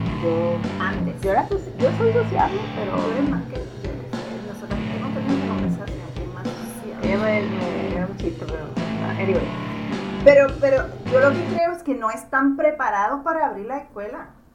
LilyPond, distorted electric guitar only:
\new Staff \with { instrumentName = "Distorted electric guitar" } { \clef bass \time 4/4 \key a \dorian \tempo 4 = 104 <d, a, d>4 <g, d g>8 r4. <a, e a>4 | <d, a, d>4 <g, d g>8 r2 r8 | <d, a, d>4 <g, d g>8 r2 r8 | <d, a, d>4 <g, d g>8 r4. <a, e a>4 |
<d, a, d>4 <g, d g>8 r4. <a, e a>4 | }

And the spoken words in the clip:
Yo. Antes. Yo, era yo soy sociable, pero. Tú eres más que. Yo no sé. Nosotras hemos tenido esa conversación, que es más sociable. Ella me, me era un chiste, pero. Anyway. Pero, pero yo lo que creo es que no están preparados para abrir la escuela.